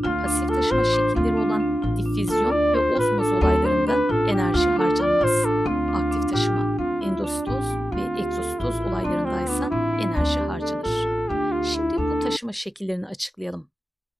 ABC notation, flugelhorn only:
X:1
M:5/8
L:1/8
Q:1/4=133
K:Ddor
V:1 name="Flugelhorn"
F2 A c2 | F4 z | A d c B A | A c B A G |
F A d c A | F3 G2 | F E D G2 | F3 E2 |
D C B, E2 | D2 D A2 | G F E A2 |]